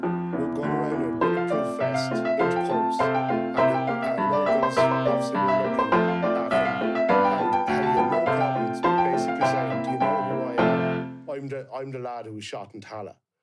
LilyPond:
<<
  \new Staff \with { instrumentName = "Upright piano" } { \time 2/4 \key f \major \tempo 4 = 102 <f'' c''' f'''>4. r8 | <f' a' c''>16 f''16 d''8 e''16 f''8 e''16 | <a' c'' f''>16 g''16 a''8 <a' c'' f''>16 g''16 f''8 | <bes' c'' e''>16 g''16 f''16 e''8 d''16 e''16 c''16 |
<bes' c'' e''>16 c''16 d''8. e''8 c''16 | <f' a' c''>16 f''16 d''8 e''16 f''8 e''16 | <b' d'' f''>16 g''16 a''16 g''8 a''16 g''16 e''16 | <a' c'' f''>16 g''8. <c'' f'' a''>16 g''8 f''16 |
<c'' e'' g''>16 f''16 e''16 g''16 <c'' e'' g''>4 | <f, c a c' f' a' f''>8 r4. | }
  \new Staff \with { instrumentName = "Upright piano" } { \time 2/4 \key f \major <f, f>8 <e, e>8 <d, d>8 <e, e>8 | f8 <a c' f'>8 c8 <a c' f'>8 | f8 <a c' f'>8 c8 <a c' f'>8 | <c e'>8 <bes c' g'>8 g,8 <bes c' g'>8 |
<c e'>8 <bes c' g'>8 g,8 <bes c' g'>8 | <f, a>8 <a c' f'>8 c,8 <a c' f'>8 | <g, b>8 <g b f'>8 d,8 <g b f'>8 | c8 <a c' f'>8 f8 <a c' f'>8 |
<c e'>8 <bes c' e'>8 g,8 <bes c' e'>8 | r2 | }
>>